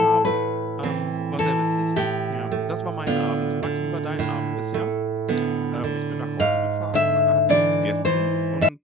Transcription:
0, 0, Header, 1, 3, 480
1, 0, Start_track
1, 0, Tempo, 1125704
1, 834, Time_signature, 4, 2, 24, 8
1, 1786, Tempo, 1107011
1, 3737, End_track
2, 0, Start_track
2, 0, Title_t, "Nylon-string guitar"
2, 0, Program_c, 0, 24
2, 0, Note_on_c, 0, 69, 77
2, 100, Note_off_c, 0, 69, 0
2, 105, Note_on_c, 0, 71, 81
2, 575, Note_off_c, 0, 71, 0
2, 591, Note_on_c, 0, 69, 83
2, 817, Note_off_c, 0, 69, 0
2, 837, Note_on_c, 0, 67, 78
2, 1293, Note_off_c, 0, 67, 0
2, 1307, Note_on_c, 0, 65, 84
2, 2727, Note_off_c, 0, 65, 0
2, 2744, Note_on_c, 0, 77, 92
2, 2965, Note_off_c, 0, 77, 0
2, 2984, Note_on_c, 0, 76, 95
2, 3204, Note_off_c, 0, 76, 0
2, 3223, Note_on_c, 0, 74, 89
2, 3445, Note_off_c, 0, 74, 0
2, 3459, Note_on_c, 0, 72, 93
2, 3688, Note_off_c, 0, 72, 0
2, 3708, Note_on_c, 0, 76, 116
2, 3737, Note_off_c, 0, 76, 0
2, 3737, End_track
3, 0, Start_track
3, 0, Title_t, "Nylon-string guitar"
3, 0, Program_c, 1, 24
3, 0, Note_on_c, 1, 45, 68
3, 111, Note_on_c, 1, 57, 62
3, 355, Note_on_c, 1, 52, 58
3, 356, Note_on_c, 1, 60, 61
3, 498, Note_off_c, 1, 57, 0
3, 579, Note_off_c, 1, 52, 0
3, 579, Note_off_c, 1, 60, 0
3, 595, Note_on_c, 1, 52, 64
3, 820, Note_off_c, 1, 45, 0
3, 836, Note_off_c, 1, 52, 0
3, 837, Note_on_c, 1, 45, 82
3, 1073, Note_on_c, 1, 57, 59
3, 1309, Note_on_c, 1, 50, 60
3, 1311, Note_on_c, 1, 59, 60
3, 1453, Note_off_c, 1, 57, 0
3, 1532, Note_off_c, 1, 50, 0
3, 1533, Note_off_c, 1, 59, 0
3, 1546, Note_on_c, 1, 50, 69
3, 1771, Note_off_c, 1, 45, 0
3, 1786, Note_on_c, 1, 45, 75
3, 1929, Note_off_c, 1, 50, 0
3, 2025, Note_on_c, 1, 57, 65
3, 2261, Note_on_c, 1, 50, 57
3, 2264, Note_on_c, 1, 59, 68
3, 2411, Note_off_c, 1, 57, 0
3, 2487, Note_off_c, 1, 50, 0
3, 2487, Note_off_c, 1, 59, 0
3, 2501, Note_on_c, 1, 50, 63
3, 2727, Note_off_c, 1, 45, 0
3, 2742, Note_off_c, 1, 50, 0
3, 2742, Note_on_c, 1, 44, 73
3, 2978, Note_on_c, 1, 50, 56
3, 3217, Note_on_c, 1, 52, 57
3, 3219, Note_on_c, 1, 62, 60
3, 3361, Note_off_c, 1, 50, 0
3, 3441, Note_off_c, 1, 52, 0
3, 3442, Note_off_c, 1, 62, 0
3, 3461, Note_on_c, 1, 52, 67
3, 3686, Note_off_c, 1, 44, 0
3, 3705, Note_on_c, 1, 44, 79
3, 3737, Note_off_c, 1, 44, 0
3, 3737, Note_off_c, 1, 52, 0
3, 3737, End_track
0, 0, End_of_file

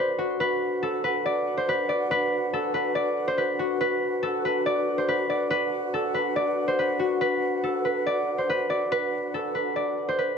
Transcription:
0, 0, Header, 1, 3, 480
1, 0, Start_track
1, 0, Tempo, 425532
1, 453, Time_signature, 4, 2, 24, 8
1, 11697, End_track
2, 0, Start_track
2, 0, Title_t, "Harp"
2, 0, Program_c, 0, 46
2, 0, Note_on_c, 0, 69, 80
2, 0, Note_on_c, 0, 71, 87
2, 0, Note_on_c, 0, 74, 85
2, 208, Note_on_c, 0, 66, 74
2, 448, Note_off_c, 0, 71, 0
2, 452, Note_on_c, 0, 71, 97
2, 927, Note_off_c, 0, 69, 0
2, 932, Note_on_c, 0, 69, 75
2, 1168, Note_off_c, 0, 71, 0
2, 1172, Note_on_c, 0, 71, 77
2, 1412, Note_off_c, 0, 74, 0
2, 1416, Note_on_c, 0, 74, 74
2, 1775, Note_on_c, 0, 72, 75
2, 1843, Note_off_c, 0, 71, 0
2, 1903, Note_on_c, 0, 71, 90
2, 1971, Note_off_c, 0, 72, 0
2, 2127, Note_off_c, 0, 74, 0
2, 2132, Note_on_c, 0, 74, 80
2, 2374, Note_off_c, 0, 71, 0
2, 2378, Note_on_c, 0, 71, 112
2, 2854, Note_off_c, 0, 69, 0
2, 2858, Note_on_c, 0, 69, 82
2, 2957, Note_off_c, 0, 66, 0
2, 3086, Note_off_c, 0, 71, 0
2, 3091, Note_on_c, 0, 71, 73
2, 3324, Note_off_c, 0, 74, 0
2, 3329, Note_on_c, 0, 74, 79
2, 3696, Note_on_c, 0, 72, 83
2, 3763, Note_off_c, 0, 71, 0
2, 3810, Note_on_c, 0, 71, 81
2, 3878, Note_off_c, 0, 72, 0
2, 4051, Note_on_c, 0, 66, 77
2, 4288, Note_off_c, 0, 71, 0
2, 4293, Note_on_c, 0, 71, 102
2, 4763, Note_off_c, 0, 69, 0
2, 4768, Note_on_c, 0, 69, 87
2, 5014, Note_off_c, 0, 71, 0
2, 5019, Note_on_c, 0, 71, 82
2, 5251, Note_off_c, 0, 74, 0
2, 5256, Note_on_c, 0, 74, 81
2, 5617, Note_on_c, 0, 72, 73
2, 5684, Note_off_c, 0, 71, 0
2, 5735, Note_on_c, 0, 71, 90
2, 5803, Note_off_c, 0, 72, 0
2, 5970, Note_off_c, 0, 74, 0
2, 5974, Note_on_c, 0, 74, 75
2, 6204, Note_off_c, 0, 71, 0
2, 6209, Note_on_c, 0, 71, 110
2, 6693, Note_off_c, 0, 69, 0
2, 6698, Note_on_c, 0, 69, 79
2, 6800, Note_off_c, 0, 66, 0
2, 6926, Note_off_c, 0, 71, 0
2, 6930, Note_on_c, 0, 71, 76
2, 7170, Note_off_c, 0, 74, 0
2, 7174, Note_on_c, 0, 74, 82
2, 7532, Note_on_c, 0, 72, 84
2, 7600, Note_off_c, 0, 71, 0
2, 7657, Note_on_c, 0, 71, 82
2, 7725, Note_off_c, 0, 72, 0
2, 7889, Note_on_c, 0, 66, 74
2, 8127, Note_off_c, 0, 71, 0
2, 8132, Note_on_c, 0, 71, 96
2, 8608, Note_off_c, 0, 69, 0
2, 8612, Note_on_c, 0, 69, 76
2, 8848, Note_off_c, 0, 71, 0
2, 8852, Note_on_c, 0, 71, 80
2, 9092, Note_off_c, 0, 74, 0
2, 9097, Note_on_c, 0, 74, 77
2, 9456, Note_on_c, 0, 72, 77
2, 9523, Note_off_c, 0, 71, 0
2, 9582, Note_on_c, 0, 71, 91
2, 9650, Note_off_c, 0, 72, 0
2, 9807, Note_off_c, 0, 74, 0
2, 9811, Note_on_c, 0, 74, 79
2, 10054, Note_off_c, 0, 71, 0
2, 10059, Note_on_c, 0, 71, 112
2, 10533, Note_off_c, 0, 69, 0
2, 10537, Note_on_c, 0, 69, 85
2, 10638, Note_off_c, 0, 66, 0
2, 10765, Note_off_c, 0, 71, 0
2, 10769, Note_on_c, 0, 71, 72
2, 11004, Note_off_c, 0, 74, 0
2, 11008, Note_on_c, 0, 74, 75
2, 11376, Note_on_c, 0, 72, 81
2, 11444, Note_off_c, 0, 71, 0
2, 11489, Note_on_c, 0, 71, 77
2, 11556, Note_off_c, 0, 72, 0
2, 11697, Note_off_c, 0, 69, 0
2, 11697, Note_off_c, 0, 71, 0
2, 11697, Note_off_c, 0, 74, 0
2, 11697, End_track
3, 0, Start_track
3, 0, Title_t, "Flute section"
3, 0, Program_c, 1, 73
3, 0, Note_on_c, 1, 62, 81
3, 0, Note_on_c, 1, 66, 78
3, 0, Note_on_c, 1, 71, 78
3, 192, Note_off_c, 1, 62, 0
3, 414, Note_off_c, 1, 66, 0
3, 414, Note_off_c, 1, 71, 0
3, 451, Note_on_c, 1, 62, 82
3, 451, Note_on_c, 1, 66, 73
3, 451, Note_on_c, 1, 71, 75
3, 451, Note_on_c, 1, 78, 86
3, 4254, Note_off_c, 1, 78, 0
3, 4293, Note_on_c, 1, 78, 87
3, 11623, Note_off_c, 1, 71, 0
3, 11655, Note_off_c, 1, 66, 0
3, 11656, Note_off_c, 1, 62, 0
3, 11684, Note_off_c, 1, 78, 0
3, 11697, End_track
0, 0, End_of_file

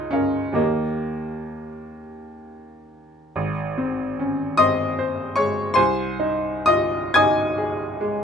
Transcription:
0, 0, Header, 1, 2, 480
1, 0, Start_track
1, 0, Key_signature, -4, "major"
1, 0, Tempo, 934579
1, 303, Time_signature, 6, 3, 24, 8
1, 1271, Tempo, 883652
1, 1751, Tempo, 804290
1, 3191, Tempo, 903614
1, 4151, Tempo, 839161
1, 4524, End_track
2, 0, Start_track
2, 0, Title_t, "Grand piano"
2, 0, Program_c, 0, 0
2, 0, Control_c, 0, 64, 127
2, 0, Note_on_c, 0, 37, 55
2, 0, Note_on_c, 0, 63, 93
2, 0, Note_on_c, 0, 65, 41
2, 54, Note_on_c, 0, 61, 64
2, 58, Note_off_c, 0, 63, 0
2, 64, Note_on_c, 0, 70, 39
2, 65, Note_on_c, 0, 77, 41
2, 204, Note_off_c, 0, 65, 0
2, 268, Note_on_c, 0, 39, 44
2, 270, Note_off_c, 0, 70, 0
2, 273, Note_on_c, 0, 67, 34
2, 278, Note_on_c, 0, 70, 35
2, 280, Note_off_c, 0, 37, 0
2, 281, Note_off_c, 0, 77, 0
2, 281, Note_on_c, 0, 58, 62
2, 286, Note_on_c, 0, 75, 37
2, 296, Note_off_c, 0, 61, 0
2, 313, Control_c, 0, 64, 0
2, 421, Control_c, 0, 64, 127
2, 1021, Note_off_c, 0, 58, 0
2, 1711, Note_off_c, 0, 39, 0
2, 1713, Note_off_c, 0, 67, 0
2, 1716, Note_off_c, 0, 70, 0
2, 1720, Note_off_c, 0, 75, 0
2, 1750, Note_on_c, 0, 32, 63
2, 1759, Control_c, 0, 64, 0
2, 1840, Control_c, 0, 64, 127
2, 2001, Note_on_c, 0, 60, 49
2, 2250, Note_on_c, 0, 61, 45
2, 2391, Note_off_c, 0, 60, 0
2, 2477, Note_on_c, 0, 87, 106
2, 2482, Note_on_c, 0, 75, 75
2, 2485, Note_on_c, 0, 84, 70
2, 2487, Note_on_c, 0, 60, 57
2, 2489, Note_off_c, 0, 61, 0
2, 2723, Note_on_c, 0, 72, 51
2, 2860, Note_off_c, 0, 60, 0
2, 2927, Note_off_c, 0, 75, 0
2, 2928, Note_off_c, 0, 84, 0
2, 2943, Note_on_c, 0, 85, 84
2, 2948, Note_off_c, 0, 87, 0
2, 2948, Note_on_c, 0, 73, 68
2, 2957, Note_on_c, 0, 56, 52
2, 3094, Note_off_c, 0, 72, 0
2, 3166, Note_off_c, 0, 32, 0
2, 3171, Note_off_c, 0, 73, 0
2, 3172, Note_on_c, 0, 84, 99
2, 3181, Note_on_c, 0, 80, 76
2, 3182, Note_on_c, 0, 72, 68
2, 3186, Note_off_c, 0, 85, 0
2, 3186, Note_on_c, 0, 36, 65
2, 3192, Note_off_c, 0, 56, 0
2, 3200, Control_c, 0, 64, 0
2, 3280, Control_c, 0, 64, 127
2, 3417, Note_on_c, 0, 63, 55
2, 3646, Note_off_c, 0, 80, 0
2, 3647, Note_off_c, 0, 72, 0
2, 3662, Note_on_c, 0, 87, 107
2, 3664, Note_off_c, 0, 84, 0
2, 3670, Note_on_c, 0, 75, 81
2, 3674, Note_on_c, 0, 65, 50
2, 3820, Note_off_c, 0, 63, 0
2, 3901, Note_off_c, 0, 75, 0
2, 3914, Note_off_c, 0, 87, 0
2, 3919, Note_on_c, 0, 92, 107
2, 3920, Note_off_c, 0, 65, 0
2, 3923, Note_on_c, 0, 80, 89
2, 3927, Note_on_c, 0, 87, 87
2, 3931, Note_on_c, 0, 63, 60
2, 4152, Note_on_c, 0, 68, 57
2, 4300, Note_off_c, 0, 63, 0
2, 4396, Note_on_c, 0, 56, 56
2, 4524, Note_off_c, 0, 36, 0
2, 4524, Note_off_c, 0, 56, 0
2, 4524, Note_off_c, 0, 68, 0
2, 4524, Note_off_c, 0, 80, 0
2, 4524, Note_off_c, 0, 87, 0
2, 4524, Note_off_c, 0, 92, 0
2, 4524, End_track
0, 0, End_of_file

